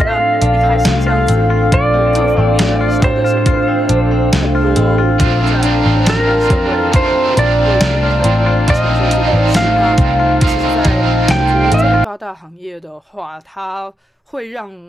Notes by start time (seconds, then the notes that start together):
Already playing: A2 A3 C4 D4 A4 C5 F5
0.00 F4 F5
0.20 C4
0.42 A#1 D4, closed hi-hat
0.63 C4
0.85 C2 A3, snare, closed hi-hat
1.07 F4
1.28 A1 C4, closed hi-hat
1.50 F4
1.72 A#1 F4 D5, kick, closed hi-hat
1.94 C4
2.15 D4, closed hi-hat
2.37 A1 C4
2.59 A3, snare, closed hi-hat
2.81 F4
3.02 A2 C4 C5, kick, closed hi-hat
3.24 F4
3.46 F4, kick, closed hi-hat
3.68 C4
3.89 A#1 D4, closed hi-hat
4.11 C4
4.33 C2 A3, snare, closed hi-hat
4.55 F4
4.76 A1 C4, closed hi-hat
4.98 F4
5.18 A#1 A#2 A3 C4 D4 F4 A5 A#5, kick, closed hi-hat
5.42 C4
5.62 C4 D4 F4, closed hi-hat
5.85 A1 C4
6.06 A#4, snare, closed hi-hat
6.29 F4
6.50 F2 C4, kick, closed hi-hat
6.70 F4 A4
6.93 A#2 A3 C4 D4 F4 C5, kick, closed hi-hat
7.15 C4
7.36 A#1 C4 D4 F4 D5, closed hi-hat
7.59 C4
7.81 C2 A3, snare, closed hi-hat
8.03 F4
8.24 A1 C4, closed hi-hat
8.46 F4
8.68 A#1 A3 C4 D#4 F4 D#5 F5, kick, closed hi-hat
8.72 F4
8.90 C4
9.11 D#4, closed hi-hat
9.30 A1 C4 D5
9.54 A3 F5, snare, closed hi-hat
9.76 F4
9.98 C2 C4, kick, closed hi-hat
10.20 F4
10.41 A#2 A3 C4 D#4 F4, kick, closed hi-hat
10.63 C4
10.84 A#1 C4 D#4 F4, kick, closed hi-hat
11.07 C4
11.28 C2 A3 G5, snare, closed hi-hat
11.50 F4
11.72 A1 C4 F5, closed hi-hat
11.94 F4